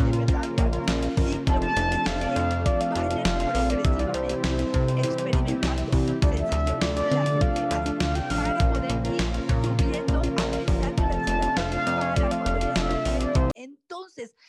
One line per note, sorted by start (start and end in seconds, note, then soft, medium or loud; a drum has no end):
0.00 0.30 A#2 loud
0.00 1.45 C#3 medium
0.00 1.43 F3 medium
0.00 1.45 A#3 medium
0.00 0.22 C#4 medium
0.00 0.22 F4 medium
0.00 1.45 F4 medium
0.00 0.22 A#4 loud
0.13 0.23 F4 medium
0.13 closed hi-hat soft
0.28 0.37 F3 medium
0.28 0.67 C#4 medium
0.28 0.67 F4 medium
0.28 0.67 A#4 loud
0.28 kick loud
0.28 closed hi-hat medium
0.43 0.52 F3 medium
0.43 closed hi-hat medium
0.58 0.79 A#1 medium
0.58 0.67 A#3 medium
0.58 kick loud
0.58 closed hi-hat medium
0.73 1.11 C#4 medium
0.73 0.82 F4 medium
0.73 1.11 F4 medium
0.73 1.11 A#4 loud
0.73 closed hi-hat medium
0.88 1.09 A#1 loud
0.88 0.97 F5 loud
0.88 snare loud
0.88 closed hi-hat medium
1.02 1.12 F5 medium
1.02 closed hi-hat medium
1.17 1.38 G1 medium
1.17 1.27 F3 medium
1.17 1.43 C#4 loud
1.17 1.43 F4 medium
1.17 1.43 A#4 loud
1.17 kick medium
1.17 open hi-hat medium
1.32 1.41 F3 medium
1.32 closed hi-hat medium
1.47 1.68 F1 loud
1.47 8.56 C3 medium
1.47 1.56 F3 medium
1.47 3.82 F3 medium
1.47 3.82 A3 medium
1.47 1.85 C4 medium
1.47 3.82 D4 medium
1.47 1.85 F4 medium
1.47 1.85 A4 medium
1.47 1.61 A5 loud
1.47 kick loud
1.47 closed hi-hat medium
1.62 1.71 F3 medium
1.62 2.08 A5 loud
1.62 closed hi-hat soft
1.77 1.97 F1 loud
1.77 1.86 A3 medium
1.77 closed hi-hat medium
1.92 2.17 C4 medium
1.92 2.01 D4 medium
1.92 2.17 F4 medium
1.92 2.17 A4 medium
1.92 closed hi-hat medium
2.06 2.27 F1 loud
2.06 2.16 F4 medium
2.06 2.21 F5 loud
2.06 snare loud
2.06 closed hi-hat medium
2.21 2.60 C4 medium
2.21 2.30 F4 medium
2.21 2.60 F4 medium
2.21 2.60 A4 medium
2.21 2.67 F5 loud
2.21 closed hi-hat medium
2.36 2.67 F2 loud
2.36 2.45 C4 medium
2.36 closed hi-hat medium
2.51 2.60 D4 medium
2.51 closed hi-hat soft
2.66 2.75 F3 medium
2.66 3.04 C4 medium
2.66 3.04 F4 medium
2.66 3.04 A4 medium
2.66 2.82 D5 loud
2.66 kick medium
2.66 closed hi-hat medium
2.81 2.90 F3 medium
2.81 3.25 F5 loud
2.81 closed hi-hat medium
2.96 3.16 F1 medium
2.96 3.05 A3 medium
2.96 closed hi-hat medium
3.10 3.49 C4 medium
3.10 3.20 D4 medium
3.10 3.49 F4 medium
3.10 3.49 A4 medium
3.10 closed hi-hat medium
3.25 3.46 F1 loud
3.25 3.35 F4 medium
3.25 3.71 F5 loud
3.25 snare loud
3.25 closed hi-hat medium
3.40 3.49 F4 medium
3.40 closed hi-hat medium
3.55 3.76 A#1 medium
3.55 3.64 F3 medium
3.55 3.80 C4 medium
3.55 3.80 F4 medium
3.55 3.80 A4 medium
3.55 open hi-hat medium
3.70 3.79 F3 medium
3.70 3.86 D5 medium
3.70 closed hi-hat medium
3.85 4.05 C2 loud
3.85 6.20 E3 medium
3.85 3.94 E3 medium
3.85 6.20 G3 medium
3.85 4.23 C4 medium
3.85 4.23 E4 medium
3.85 6.20 E4 medium
3.85 4.23 G4 medium
3.85 4.01 E5 loud
3.85 kick loud
3.85 closed hi-hat medium
3.99 4.09 E3 medium
3.99 4.16 D5 medium
3.99 closed hi-hat soft
4.14 4.35 C2 loud
4.14 4.24 G3 medium
4.14 5.93 C5 medium
4.14 closed hi-hat medium
4.29 4.55 C4 medium
4.29 4.55 E4 medium
4.29 4.38 E4 medium
4.29 4.55 G4 medium
4.29 closed hi-hat medium
4.44 4.65 C2 loud
4.44 4.53 E5 loud
4.44 snare loud
4.44 closed hi-hat medium
4.59 4.97 C4 medium
4.59 4.97 E4 medium
4.59 4.97 A4 medium
4.59 4.68 E5 medium
4.59 closed hi-hat medium
4.74 5.05 C3 loud
4.74 4.83 C4 medium
4.74 kick medium
4.74 closed hi-hat medium
4.88 4.98 E4 medium
4.88 closed hi-hat soft
5.03 5.13 E3 medium
5.03 5.42 C4 loud
5.03 5.42 E4 medium
5.03 5.42 G4 loud
5.03 closed hi-hat medium
5.18 5.28 E3 medium
5.18 closed hi-hat medium
5.33 5.54 C2 loud
5.33 5.42 G3 medium
5.33 kick medium
5.33 closed hi-hat medium
5.48 5.86 C4 medium
5.48 5.57 E4 medium
5.48 5.86 E4 medium
5.48 5.86 G4 loud
5.48 closed hi-hat medium
5.63 5.84 C2 loud
5.63 5.72 E5 loud
5.63 snare loud
5.63 closed hi-hat medium
5.78 5.87 E5 medium
5.78 closed hi-hat medium
5.92 6.13 C2 medium
5.92 6.02 E3 medium
5.92 6.18 C4 loud
5.92 6.18 E4 medium
5.92 6.18 G4 loud
5.92 kick medium
5.92 open hi-hat medium
6.08 6.17 E3 medium
6.08 closed hi-hat medium
6.22 6.43 D2 loud
6.22 6.32 F3 loud
6.22 13.31 F3 medium
6.22 8.58 A3 medium
6.22 8.58 D4 medium
6.22 6.61 D4 medium
6.22 6.61 F4 medium
6.22 6.61 A4 medium
6.22 6.29 D5 medium
6.22 kick loud
6.22 closed hi-hat medium
6.37 6.46 F3 medium
6.37 6.83 E5 loud
6.37 closed hi-hat soft
6.52 6.73 D2 loud
6.52 6.61 A3 medium
6.52 closed hi-hat medium
6.67 6.92 D4 medium
6.67 6.76 D4 medium
6.67 6.92 F4 medium
6.67 6.92 A4 medium
6.67 closed hi-hat medium
6.81 7.03 D2 loud
6.81 6.91 F4 medium
6.81 6.96 D5 medium
6.81 snare loud
6.81 closed hi-hat medium
6.96 7.35 D4 medium
6.96 7.35 F4 medium
6.96 7.06 F4 medium
6.96 7.35 A4 medium
6.96 7.43 D5 loud
6.96 closed hi-hat medium
7.11 7.43 D3 loud
7.11 7.21 C4 medium
7.11 closed hi-hat medium
7.26 7.36 D4 medium
7.26 closed hi-hat medium
7.41 7.50 F3 medium
7.41 7.79 D4 medium
7.41 7.79 F4 medium
7.41 7.79 A4 medium
7.41 8.00 F5 loud
7.41 kick loud
7.41 closed hi-hat medium
7.56 7.65 F3 medium
7.56 closed hi-hat medium
7.71 7.92 D2 loud
7.71 7.80 A3 medium
7.71 closed hi-hat medium
7.86 8.24 D4 medium
7.86 7.95 D4 medium
7.86 8.24 F4 medium
7.86 8.24 A4 medium
7.86 closed hi-hat soft
8.00 8.21 D2 loud
8.00 8.10 F4 loud
8.00 8.14 F5 loud
8.00 snare loud
8.00 closed hi-hat medium
8.15 8.25 F4 medium
8.15 8.32 G5 loud
8.15 closed hi-hat medium
8.30 8.51 A1 medium
8.30 8.40 F3 medium
8.30 8.56 D4 medium
8.30 8.56 F4 medium
8.30 8.56 A4 medium
8.30 8.90 F5 loud
8.30 open hi-hat medium
8.45 8.54 F3 medium
8.45 closed hi-hat medium
8.60 8.81 A#1 loud
8.60 10.95 C#3 medium
8.60 8.69 F3 loud
8.60 10.95 A#3 medium
8.60 8.98 C#4 medium
8.60 8.98 F4 medium
8.60 10.95 F4 medium
8.60 8.98 A#4 medium
8.60 kick loud
8.60 closed hi-hat medium
8.75 8.84 F3 medium
8.75 closed hi-hat soft
8.90 9.10 A#1 loud
8.90 8.99 A#3 medium
8.90 closed hi-hat medium
9.04 9.30 C#4 medium
9.04 9.30 F4 medium
9.04 9.14 F4 medium
9.04 9.30 A#4 loud
9.04 closed hi-hat medium
9.19 9.40 A#1 loud
9.19 9.29 F5 medium
9.19 snare loud
9.19 closed hi-hat medium
9.34 9.72 C#4 medium
9.34 9.72 F4 medium
9.34 9.72 A#4 loud
9.34 9.43 F5 medium
9.34 closed hi-hat medium
9.49 9.80 A#2 loud
9.49 9.58 C#4 medium
9.49 kick medium
9.49 closed hi-hat medium
9.64 9.73 F4 medium
9.64 closed hi-hat medium
9.79 9.88 F3 medium
9.79 10.17 C#4 medium
9.79 10.17 F4 medium
9.79 10.17 A#4 loud
9.79 kick medium
9.79 closed hi-hat medium
9.94 10.03 F3 medium
9.94 closed hi-hat medium
10.08 10.29 A#1 medium
10.08 10.18 A#3 medium
10.08 kick loud
10.08 closed hi-hat medium
10.23 10.62 C#4 medium
10.23 10.62 F4 medium
10.23 10.32 F4 medium
10.23 10.62 A#4 loud
10.23 closed hi-hat medium
10.38 10.59 A#1 loud
10.38 10.47 F5 loud
10.38 snare loud
10.38 closed hi-hat medium
10.53 10.62 F5 medium
10.53 closed hi-hat medium
10.68 10.89 G1 medium
10.68 10.77 F3 medium
10.68 10.93 C#4 medium
10.68 10.93 F4 medium
10.68 10.93 A#4 loud
10.68 kick medium
10.68 open hi-hat medium
10.83 10.92 F3 medium
10.83 closed hi-hat medium
10.98 11.18 F1 loud
10.98 13.51 C3 medium
10.98 11.07 F3 loud
10.98 13.33 A3 medium
10.98 11.36 C4 medium
10.98 13.33 D4 medium
10.98 11.36 F4 medium
10.98 11.36 A4 medium
10.98 11.11 A5 loud
10.98 kick loud
10.98 closed hi-hat medium
11.12 11.22 F3 medium
11.12 11.59 A5 loud
11.12 closed hi-hat soft
11.27 11.48 F1 loud
11.27 11.37 A3 medium
11.27 closed hi-hat medium
11.42 11.68 C4 medium
11.42 11.51 D4 medium
11.42 11.68 F4 medium
11.42 11.68 A4 medium
11.42 closed hi-hat medium
11.57 11.78 F1 loud
11.57 11.66 F4 medium
11.57 11.71 F5 loud
11.57 snare loud
11.57 closed hi-hat medium
11.72 12.10 C4 medium
11.72 12.10 F4 medium
11.72 11.81 F4 medium
11.72 12.10 A4 medium
11.72 12.13 F5 loud
11.72 closed hi-hat medium
11.87 12.18 F2 loud
11.87 11.96 C4 medium
11.87 closed hi-hat medium
12.01 12.11 D4 medium
12.01 closed hi-hat soft
12.16 12.26 F3 medium
12.16 12.55 C4 medium
12.16 12.55 F4 medium
12.16 12.55 A4 medium
12.16 12.33 D5 loud
12.16 kick loud
12.16 closed hi-hat medium
12.31 12.41 F3 medium
12.31 12.75 F5 loud
12.31 closed hi-hat medium
12.46 12.67 F1 loud
12.46 12.55 A3 medium
12.46 closed hi-hat medium
12.61 12.99 C4 medium
12.61 12.70 D4 medium
12.61 12.99 F4 medium
12.61 12.99 A4 medium
12.61 closed hi-hat medium
12.76 12.97 F1 loud
12.76 12.85 F4 loud
12.76 13.17 E5 loud
12.76 snare loud
12.76 closed hi-hat medium
12.91 13.00 F4 medium
12.91 closed hi-hat medium
13.05 13.26 A#1 medium
13.05 13.15 F3 medium
13.05 13.31 C4 medium
13.05 13.31 F4 medium
13.05 13.31 C5 medium
13.05 open hi-hat medium
13.20 13.30 F3 medium
13.20 13.37 D5 medium
13.20 closed hi-hat medium
13.35 13.51 C2 loud
13.35 13.51 E3 medium
13.35 13.44 E3 medium
13.35 13.51 G3 medium
13.35 13.51 C4 medium
13.35 13.51 E4 medium
13.35 13.51 G4 medium
13.35 13.49 C5 medium
13.35 kick loud
13.35 closed hi-hat medium